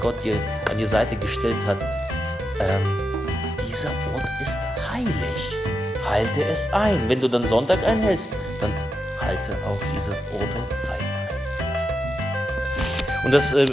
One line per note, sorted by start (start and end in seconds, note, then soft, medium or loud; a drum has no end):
0.00 0.27 G1 loud
0.00 0.48 B4 medium
0.00 bombo low medium
0.00 cowbell loud
0.00 long guiro medium
0.18 bombo rim medium
0.32 0.56 D2 medium
0.32 0.53 D4 medium
0.32 0.53 G4 medium
0.32 0.53 B4 medium
0.32 bombo rim medium
0.32 high conga medium
0.32 short guiro medium
0.47 1.06 D5 loud
0.47 short guiro medium
0.62 0.86 G1 loud
0.62 cowbell medium
0.62 long guiro medium
0.91 1.16 B1 medium
0.91 1.12 D4 medium
0.91 1.13 G4 medium
0.91 1.13 A4 medium
0.91 bombo low medium
0.91 bombo rim medium
0.91 high conga medium
0.91 low conga medium
0.91 low timbale medium
0.91 short guiro medium
1.07 short guiro medium
1.21 1.45 C2 loud
1.21 1.35 G4 medium
1.21 bombo low medium
1.21 cowbell loud
1.21 long guiro medium
1.36 1.77 G4 medium
1.51 1.75 G2 medium
1.51 1.71 E4 medium
1.51 1.72 G4 medium
1.51 1.72 C5 medium
1.51 bombo rim medium
1.51 high conga medium
1.51 short guiro medium
1.66 short guiro medium
1.80 2.04 C2 loud
1.80 2.12 E5 loud
1.80 cowbell medium
1.80 high conga medium
1.80 long guiro medium
2.10 2.34 E2 medium
2.10 2.31 E4 medium
2.10 2.31 G4 medium
2.10 2.31 C5 medium
2.10 2.41 C5 medium
2.10 bombo low medium
2.10 bombo rim medium
2.10 high conga medium
2.10 short guiro medium
2.25 short guiro medium
2.40 2.63 C2 loud
2.40 2.54 B4 medium
2.40 bombo low medium
2.40 cowbell loud
2.40 long guiro medium
2.55 2.82 A4 medium
2.69 2.93 G2 medium
2.69 2.90 E4 medium
2.69 2.90 G4 medium
2.69 2.90 C5 medium
2.69 bombo rim medium
2.69 high conga medium
2.69 short guiro medium
2.84 3.40 G4 medium
2.84 short guiro medium
2.98 3.22 C2 loud
2.98 cowbell medium
2.98 long guiro medium
3.14 high timbale loud
3.24 3.49 E4 medium
3.24 3.49 G4 medium
3.24 bombo rim medium
3.24 low timbale medium
3.28 3.52 E2 medium
3.28 3.49 B4 medium
3.28 bombo low medium
3.28 high conga medium
3.28 low conga medium
3.28 short guiro medium
3.34 low timbale medium
3.43 low timbale medium
3.43 short guiro medium
3.58 3.82 G1 loud
3.58 3.65 B4 loud
3.58 bombo low medium
3.58 cowbell loud
3.73 4.14 B4 medium
3.73 bombo rim medium
3.87 4.12 D2 medium
3.87 4.08 D4 medium
3.87 4.08 G4 medium
3.87 4.09 B4 medium
3.87 bombo rim medium
3.87 high conga medium
3.87 short guiro medium
4.02 short guiro medium
4.17 4.41 G1 loud
4.17 4.45 G5 loud
4.17 cowbell medium
4.17 long guiro medium
4.46 4.71 B1 medium
4.46 4.67 D4 medium
4.46 4.68 G4 medium
4.46 4.68 B4 medium
4.46 4.75 E5 medium
4.46 bombo low medium
4.46 bombo rim medium
4.46 high conga medium
4.46 short guiro medium
4.61 short guiro medium
4.76 5.00 G1 loud
4.76 4.84 D5 medium
4.76 bombo low medium
4.76 cowbell loud
4.76 long guiro medium
4.92 bombo rim medium
5.06 5.31 D2 medium
5.06 5.27 D4 medium
5.06 5.27 G4 medium
5.06 5.27 B4 medium
5.06 bombo rim medium
5.06 high conga medium
5.06 short guiro medium
5.21 5.49 B4 medium
5.21 short guiro medium
5.36 5.60 G1 loud
5.36 cowbell medium
5.36 high conga medium
5.36 long guiro medium
5.51 5.92 A4 loud
5.65 5.89 G2 medium
5.65 5.86 D4 medium
5.65 5.86 G4 medium
5.65 5.86 B4 medium
5.65 bombo low medium
5.65 bombo rim medium
5.65 high conga medium
5.65 low conga medium
5.65 short guiro medium
5.80 short guiro medium
5.95 6.19 C2 loud
5.95 6.23 B4 loud
5.95 bombo low medium
5.95 cowbell loud
5.95 long guiro medium
6.24 6.49 G2 medium
6.24 6.45 E4 medium
6.24 6.45 G4 medium
6.24 6.31 C5 loud
6.24 6.46 C5 medium
6.24 bombo rim medium
6.24 high conga medium
6.24 short guiro medium
6.39 6.67 D5 loud
6.39 short guiro medium
6.54 6.78 C2 loud
6.54 cowbell medium
6.54 long guiro medium
6.69 6.85 C5 medium
6.83 7.08 E2 medium
6.83 7.05 E4 medium
6.83 7.05 G4 medium
6.83 7.00 B4 medium
6.83 7.05 B4 medium
6.83 bombo low medium
6.83 bombo rim medium
6.83 high conga medium
6.83 short guiro medium
6.98 7.14 A4 medium
6.98 short guiro medium
7.42 7.55 G1 medium
7.42 7.52 D4 medium
7.42 7.53 G4 medium
7.42 7.53 B4 medium
7.42 7.51 B4 medium
7.42 bombo low loud
7.42 low conga medium
7.42 high timbale medium
7.42 long guiro loud
7.72 7.84 G1 medium
7.72 7.82 D4 medium
7.72 7.82 G4 medium
7.72 7.80 B4 medium
7.72 7.82 B4 medium
7.72 bombo low loud
7.72 low conga medium
7.72 high timbale medium
7.72 long guiro loud
7.87 7.99 G1 loud
7.87 7.97 D4 medium
7.87 7.97 G4 medium
7.87 7.97 B4 loud
7.87 7.95 B4 medium
7.87 bombo low loud
7.87 low conga medium
7.87 high timbale loud
7.87 long guiro medium
8.02 8.14 G1 medium
8.02 8.12 D4 medium
8.02 8.12 G4 medium
8.02 8.10 B4 medium
8.02 8.12 B4 medium
8.02 bombo low medium
8.02 low conga medium
8.02 high timbale medium
8.02 long guiro medium
8.32 8.56 G1 loud
8.32 8.88 B4 medium
8.32 bombo low medium
8.32 bombo rim medium
8.32 cowbell loud
8.32 long guiro medium
8.47 high conga medium
8.62 8.86 D2 medium
8.62 8.83 D4 medium
8.62 8.83 G4 medium
8.62 8.83 B4 medium
8.62 bombo rim medium
8.62 high conga medium
8.62 short guiro medium
8.77 bombo rim medium
8.77 short guiro medium
8.92 9.16 G1 loud
8.92 9.48 C5 medium
8.92 bombo rim medium
8.92 cowbell medium
8.92 long guiro medium
9.21 9.46 B1 medium
9.21 9.42 D4 medium
9.21 9.42 G4 medium
9.21 9.43 A4 medium
9.21 bombo low medium
9.21 bombo rim medium
9.21 high conga medium
9.21 short guiro medium
9.37 bombo rim medium
9.37 short guiro medium
9.52 9.75 G1 loud
9.52 10.08 B4 medium
9.52 bombo low medium
9.52 bombo rim medium
9.52 cowbell loud
9.52 long guiro medium
9.67 high conga medium
9.81 10.06 D2 medium
9.81 10.02 D4 medium
9.81 10.02 G4 medium
9.81 10.02 B4 medium
9.81 bombo rim medium
9.81 high conga medium
9.81 short guiro medium
9.96 bombo rim medium
9.96 short guiro medium
10.11 10.35 G1 loud
10.11 10.19 D5 medium
10.11 bombo rim medium
10.11 cowbell medium
10.11 long guiro medium
10.27 10.68 B4 medium
10.40 10.64 B1 medium
10.40 10.61 D4 medium
10.40 10.61 G4 medium
10.40 10.61 B4 medium
10.40 bombo low medium
10.40 bombo rim medium
10.40 high conga medium
10.40 low conga medium
10.40 short guiro medium
10.56 bombo rim medium
10.56 short guiro medium
10.71 10.94 C2 loud
10.71 11.03 C5 medium
10.71 bombo low medium
10.71 bombo rim medium
10.71 cowbell loud
10.71 long guiro medium
10.99 11.24 G2 medium
10.99 11.20 E4 medium
10.99 11.21 G4 medium
10.99 11.21 C5 medium
10.99 11.32 D5 medium
10.99 bombo rim medium
10.99 high conga medium
10.99 short guiro medium
11.15 bombo rim medium
11.15 short guiro medium
11.30 11.54 C2 loud
11.30 11.39 C5 medium
11.30 bombo rim medium
11.30 cowbell medium
11.30 long guiro medium
11.38 11.47 D5 medium
11.45 11.62 C5 medium
11.59 11.83 E2 medium
11.59 11.80 E4 medium
11.59 11.80 G4 medium
11.59 11.80 B4 medium
11.59 11.74 E5 medium
11.59 bombo low medium
11.59 bombo rim medium
11.59 high conga medium
11.59 low timbale medium
11.59 short guiro medium
11.74 12.30 E5 loud
11.74 bombo rim medium
11.74 short guiro medium
11.89 12.13 C2 loud
11.89 bombo low medium
11.89 bombo rim medium
11.89 cowbell loud
11.89 long guiro medium
12.04 high conga medium
12.18 12.42 G2 medium
12.18 12.39 E4 medium
12.18 12.39 G4 medium
12.18 12.40 C5 medium
12.18 bombo rim medium
12.18 high conga medium
12.18 short guiro medium
12.34 12.61 C5 loud
12.34 bombo rim medium
12.34 short guiro medium
12.48 12.72 C2 loud
12.48 bombo rim medium
12.48 cowbell medium
12.48 long guiro medium
12.64 13.05 C5 loud
12.78 13.02 E2 medium
12.78 12.99 E4 medium
12.78 12.99 G4 medium
12.78 12.99 A4 medium
12.78 bombo low medium
12.78 bombo rim medium
12.78 high conga medium
12.78 low conga medium
12.78 low timbale medium
12.78 short guiro medium
12.93 bombo rim medium
12.93 short guiro medium
13.08 13.32 G1 loud
13.08 13.36 G5 loud
13.08 bombo low medium
13.08 bombo rim medium
13.08 cowbell loud
13.08 long guiro medium
13.23 high conga medium
13.37 13.54 D2 medium
13.37 13.54 D4 medium
13.37 13.54 G4 medium
13.37 13.54 B4 medium
13.37 13.54 G5 loud
13.37 bombo rim medium
13.37 high conga medium
13.37 short guiro medium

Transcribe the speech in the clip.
Gott dir an die Seite gestellt hat, ähm, dieser Ort ist heilig. Halte es ein. Wenn du dann Sonntag einhältst, dann halte auch diese Orte und Zeiten ein. Und das äh,